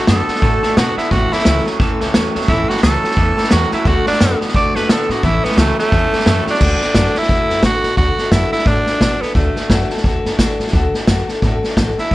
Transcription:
0.07 F#2 D3 A3 B3 D4 F#4 A4, snare, hi-hat pedal
0.27 D3 B3 D4 F#4 A4, muted upright bass stroke, snare
0.35 snare
0.42 A2 D3 A3 D4 F#4 A4, kick, snare
0.63 D3 A3 D4 F#4 A4, muted upright bass stroke, snare
0.76 B2 D3 A3 B3 D4 F#4 A4, snare, hi-hat pedal
0.97 D3 B3 D4 E4 F#4 A4, muted upright bass stroke, snare
1.11 A1 A2 E3 A3 C#4 E4 F#4 A4, kick, snare
1.31 A2 E3 A3 C#4 E4 A4, muted upright bass stroke, snare
1.39 snare
1.45 C#2 A2 E3 F#3 A3 C#4 E4 A4, snare, hi-hat pedal
1.65 A2 F#3 A3 C#4 E4 A4, snare
1.79 A1 A2 E3 A3 C#4 E4 A4, kick, snare
2.01 C#2 A2 E3 A3 C#4 E4 A4, snare
2.14 E2 A2 E3 F#3 A3 C#4 E4 A4, snare, hi-hat pedal
2.35 E2 A2 F#3 A3 C#4 E4 A4, snare
2.41 snare
2.48 A1 A2 E3 A3 C#4 E4 A4, kick, snare
2.69 A2 E3 A3 C#4 E4 F#4 A4, muted upright bass stroke, snare
2.77 snare
2.82 C#2 A2 E3 F#3 A3 C#4 E4 A4, snare, hi-hat pedal
3.02 A2 F#3 A3 C#4 E4 A4, snare
3.11 snare
3.16 E2 A2 E3 A3 C#4 E4 A4, kick, snare
3.37 A2 E3 A3 C#4 E4 A4, muted upright bass stroke, snare
3.44 snare
3.50 E2 A2 E3 F#3 A3 C#4 E4 F#4 A4, snare, hi-hat pedal
3.71 A2 F#3 A3 C#4 E4 A4, muted upright bass stroke, snare
3.85 D2 D3 A3 D4 F#4 A4, kick, snare
4.06 D3 A3 D4 A4, muted upright bass stroke, snare
4.13 snare
4.20 F#2 D3 A3 B3 D4 F#4 A4, snare, hi-hat pedal
4.41 D3 B3 D4 F#4 A4, muted upright bass stroke, snare
4.48 snare
4.54 D2 D3 A3 D4 F#4 A4 D5, kick, snare
4.75 F#2 D3 A3 D4 F#4 A4 B4, snare
4.89 A2 D3 A3 B3 D4 F#4 A4, snare, hi-hat pedal
5.09 A2 D3 B3 D4 F#4 A4, snare
5.22 A1 A2 E3 A3 C#4 E4 A4, kick, snare
5.44 A2 E3 A3 B3 C#4 E4 A4, snare
5.51 snare
5.57 C#2 A2 E3 F#3 A3 C#4 E4 A4, snare, hi-hat pedal
5.79 A2 F#3 A3 C#4 E4 A4, muted upright bass stroke, snare
5.92 E2 A2 A3 C#4 E4 A4, kick, snare
6.13 A2 E3 A3 C#4 E4 A4, muted upright bass stroke, snare
6.20 snare
6.26 F#2 A2 E3 F#3 A3 C#4 E4 A4, snare, hi-hat pedal
6.45 A2 F#3 A3 C#4 E4 A4, muted upright bass stroke, snare
6.50 D4, snare
6.60 D2 D3 A3 D4 F#4 A4, kick, snare, crash
6.81 D4 F#4 A4, snare
6.95 F#2 D3 A3 D4 F#4 A4, kick, snare, hi-hat pedal
7.15 D4 E4 A4, muted upright bass stroke, snare
7.23 snare
7.29 D2 A3 D4 F#4 A4, kick, snare
7.50 F#2 D4 F#4 A4, snare
7.63 A2 D3 A3 D4 F#4 A4, kick, snare, hi-hat pedal
7.83 A2 D4 F#4 A4, snare
7.97 D2 D3 A3 D4 F#4 A4, kick, snare
8.17 F#4 A4, muted upright bass stroke, snare
8.21 D4
8.32 F#2 D3 A3 D4 E4 F#4 A4, kick, snare, hi-hat pedal
8.52 E4 F#4 A4, muted upright bass stroke, snare
8.59 snare
8.66 A2 A3 D4 F#4, kick, snare
8.70 A4
8.87 D4 F#4 A4, muted upright bass stroke, snare
9.00 B2 D3 A3 D4 F#4 A4, kick, snare, hi-hat pedal
9.21 B3 D4 A4, muted upright bass stroke, snare
9.35 D2 D3 A3 D4 F#4 A4, kick, snare
9.56 D4 F#4 A4, muted upright bass stroke, snare
9.70 F#2 D3 A3 D4 F#4 A4, kick, snare, hi-hat pedal
9.90 D4 F#4 A4, snare
9.97 snare
10.04 D2 A3 D4 F#4 A4, kick, snare
10.25 F#2 D4 F#4 A4, snare
10.39 D3 A3 D4 F#4 A4, kick, snare, hi-hat pedal
10.59 A2 D4 F#4 A4, snare
10.67 snare
10.73 D2 D3 A3 D4 F#4 A4, kick, snare
10.94 D4 F#4 A4, muted upright bass stroke, snare
11.07 F#2 D3 A3 D4 F#4 A4, kick, snare, hi-hat pedal
11.28 D4 F#4 A4, muted upright bass stroke, snare
11.42 A2 A3 D4 F#4 A4, kick, snare
11.63 D4 F#4 A4, muted upright bass stroke, snare
11.76 A1 D3 A3 D4 F#4 A4, kick, snare, hi-hat pedal
11.98 D4 E4 F#4 A4, muted upright bass stroke, snare
12.11 G1, kick

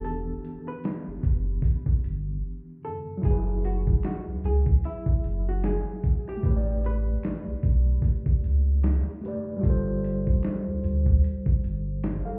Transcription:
Already playing: E1 E3 B3 D4 G4
0.04 A4, closed hi-hat
0.45 closed hi-hat
0.68 B4
0.84 snare, closed hi-hat
1.07 F#1
1.23 F#1, kick, closed hi-hat
1.62 kick, closed hi-hat
1.86 kick
2.04 G1, closed hi-hat
2.85 A4
3.17 F#3
3.22 F#1 E4 G#4, kick, closed hi-hat
3.26 G#4
3.31 B4
3.64 F#4, closed hi-hat
3.87 kick
4.03 F#4, finger snap, snare, closed hi-hat
4.27 C#2
4.44 C#2 G#4, closed hi-hat
4.66 kick
4.84 E4, closed hi-hat
5.06 kick
5.24 F#1, closed hi-hat
5.49 F#4
5.64 G#4, finger snap, snare, closed hi-hat
6.04 kick, closed hi-hat
6.29 G4
6.37 A3
6.42 A1 G4, kick, closed hi-hat
6.46 B4
6.50 C#5
6.57 D5
6.84 B4, closed hi-hat
7.23 finger snap, snare, closed hi-hat
7.47 B1
7.63 B1, kick, closed hi-hat
8.02 kick, closed hi-hat
8.26 kick
8.44 C#2, closed hi-hat
8.84 finger snap, snare, closed hi-hat
9.21 A3 G4, closed hi-hat
9.26 B4 D5
9.57 G3
9.61 G1 F4, kick, closed hi-hat
9.65 A4
9.70 C5
10.04 closed hi-hat
10.27 kick
10.43 finger snap, snare, closed hi-hat
10.67 D2
10.83 D2, closed hi-hat
11.06 kick
11.24 closed hi-hat
11.46 kick
11.64 G1, closed hi-hat
12.04 finger snap, snare, closed hi-hat
12.25 A4 F5

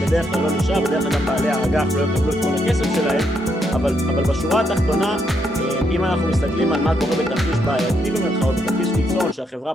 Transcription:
Already playing: F#2 F#3 A3 C#4 E4 F#4 A4 E5 F#5 C#6
0.07 kick, low conga, shaker
0.22 high conga, shaker
0.34 F#3 A3 C#4 E4 A4, cross-stick, shaker
0.49 shaker
0.59 kick, low conga, shaker
0.75 F#3 A3 C#4 E4 G4, high conga, shaker
0.82 A4, cross-stick, shaker
1.00 high conga, shaker
1.12 kick, clap, shaker
1.27 cross-stick, high conga, shaker
1.38 high conga, low conga, shaker
1.53 shaker
1.64 F#2 F#3 G#3 C#4 E4 F#4, kick, low conga, shaker
1.70 A3
1.79 shaker
1.90 high conga, shaker
2.16 kick, low conga, shaker
2.31 high conga, shaker
2.42 F#3 A3 C#4 E4 F#4, shaker
2.57 shaker
2.68 kick, low conga, shaker
2.83 F#3 A3 C#4 E4 G#4, snare, high conga, shaker
2.91 A4, snare, shaker
3.09 F#4, cross-stick, high conga, shaker
3.20 F#4 A4, kick, clap, shaker
3.36 cross-stick, high conga, shaker
3.46 B4, high conga, low conga, shaker
3.62 A4 C#5, snare, shaker
3.72 E2 G3 B3 D4 E4 F#4 B4 D5 D6, kick, low conga, shaker
3.88 shaker
3.99 high conga, shaker
4.25 kick, low conga, shaker
4.40 high conga, shaker
4.51 G3 B3 D4 E4 F#4, cross-stick, shaker
4.66 shaker
4.77 kick, low conga, shaker
4.92 G3 B3 D4 E4 G4, high conga, shaker
5.03 cross-stick, shaker
5.18 high conga, shaker
5.29 kick, clap, shaker
5.44 cross-stick, high conga, shaker
5.55 high conga, low conga, shaker
5.71 shaker
5.81 E2 F#3 B3 D4 E4 F#4, kick, low conga
5.87 G3
6.08 high conga
6.33 kick, low conga
6.48 high conga
6.60 G3 B3 D4 E4 G4
6.75 cross-stick
6.85 kick, low conga
7.01 G3 B3 D4 E4 F#4, snare, high conga
7.12 snare
7.26 cross-stick, high conga
7.38 kick, clap
7.53 cross-stick, mid tom, high conga
7.64 high conga, low conga
7.79 snare
7.90 F#3 A3 C#4 E4 F#4 A4 F#5 C#6, kick, low conga, shaker
8.05 shaker
8.16 high conga, shaker
8.42 kick, low conga, shaker
8.57 high conga, shaker
8.68 F#3 A3 C#4 E4 A4, cross-stick, shaker
8.83 shaker
8.94 kick, low conga, shaker
9.09 F#3 G#3 C#4 E4 F#4, high conga, shaker
9.16 A3
9.20 cross-stick, shaker

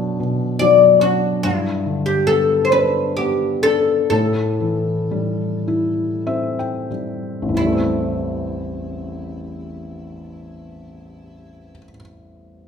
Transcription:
Already playing: B2 F#3 D4 B4
0.20 B2
0.59 F#3 D5
1.01 D4 F#4
1.43 G2 E4
1.86 D3
2.06 G4
2.27 B3 A4
2.65 C5
2.72 D4 B4
3.17 B3 G4
3.63 D4 A4
4.10 A2 A4
4.60 E3
5.11 G3
5.68 E4
6.27 C4 E5
6.59 G5
6.91 G3
7.42 A1
7.49 E2
7.54 E3 E4
7.60 G3
7.66 A3
7.72 C4

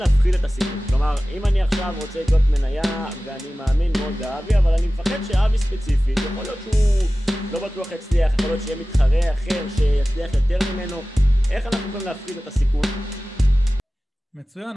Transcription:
0.05 kick, closed hi-hat
0.33 closed hi-hat
0.61 snare, closed hi-hat
0.89 kick, closed hi-hat
1.17 closed hi-hat
1.45 kick, closed hi-hat
1.72 snare, closed hi-hat
2.01 closed hi-hat
2.28 kick, closed hi-hat
2.56 closed hi-hat
2.84 snare, closed hi-hat
3.11 closed hi-hat
3.40 closed hi-hat
3.67 kick, closed hi-hat
3.95 snare, closed hi-hat
4.23 closed hi-hat
4.50 kick, closed hi-hat
4.78 closed hi-hat
5.06 snare, closed hi-hat
5.33 kick, closed hi-hat
5.61 closed hi-hat
5.89 kick, closed hi-hat
6.17 snare, closed hi-hat
6.45 closed hi-hat
6.73 kick, closed hi-hat, crash
7.00 closed hi-hat
7.28 snare, closed hi-hat, tambourine
7.56 closed hi-hat
7.84 closed hi-hat
8.11 kick, closed hi-hat
8.39 snare, closed hi-hat, tambourine
8.67 closed hi-hat
8.94 kick, closed hi-hat
9.22 closed hi-hat
9.50 snare, closed hi-hat, tambourine
9.77 kick, closed hi-hat
10.06 closed hi-hat
10.33 kick, closed hi-hat
10.61 snare, closed hi-hat, tambourine
10.89 closed hi-hat
11.17 kick, closed hi-hat
11.44 closed hi-hat
11.72 snare, closed hi-hat, tambourine
12.00 closed hi-hat
12.28 closed hi-hat
12.56 kick, closed hi-hat
12.83 snare, closed hi-hat, tambourine
13.12 closed hi-hat
13.39 kick, closed hi-hat
13.67 closed hi-hat

